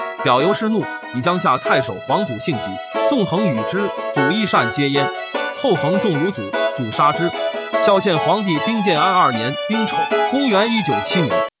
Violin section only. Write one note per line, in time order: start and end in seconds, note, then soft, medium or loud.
0.00 0.20 E5 medium
0.38 0.98 B4 medium
1.02 1.12 D#5 medium
1.23 1.53 E5 medium
1.55 1.66 D#5 medium
1.66 2.72 E5 medium
2.50 2.71 F#5 medium
2.73 2.93 E5 medium
2.92 2.98 C#5 medium
2.99 3.04 D5 medium
3.03 3.14 C#5 medium
3.13 3.34 D5 medium
3.33 3.54 C#5 medium
3.54 3.73 B4 medium
3.74 3.94 B4 medium
3.96 4.14 C#5 medium
4.15 4.24 C#5 medium
4.36 4.54 E5 medium
4.56 4.94 F#5 medium
4.96 5.14 F#5 medium
5.16 5.35 E5 medium
5.36 5.55 C#5 medium
5.57 5.75 D5 medium
5.76 5.95 C#5 medium
5.97 6.13 B4 medium
6.14 6.23 B4 medium
6.34 6.52 C#5 medium
6.54 6.72 C#5 medium
6.77 6.95 E5 medium
6.94 7.34 F#5 medium
7.36 7.55 D5 medium
7.54 7.95 E5 medium
7.96 8.08 A5 medium
8.08 8.20 G#5 medium
8.21 8.35 F#5 medium
8.37 8.42 E5 medium
8.48 8.60 B5 loud
8.62 8.75 A5 medium
8.75 8.94 G#5 loud
8.95 9.32 F#5 loud
9.34 9.73 D5 medium
9.74 9.86 F#5 medium
9.88 10.00 G#5 loud
10.01 10.13 A5 loud
10.14 10.25 G#5 medium
10.27 10.39 F#5 loud
10.39 10.51 E5 medium
10.53 10.65 B5 loud
10.65 10.78 A5 loud
10.78 10.91 G#5 loud
10.91 11.04 E5 medium
11.07 11.17 D5 loud
11.18 11.30 B4 medium
11.32 11.44 C#5 medium
11.44 11.49 D5 medium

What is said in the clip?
表由是怒，以江夏太守黄祖性急，宋恒与之，祖义善皆焉。后恒重如祖，祖杀之。孝献皇帝丁建安二年丁丑，公元一九七年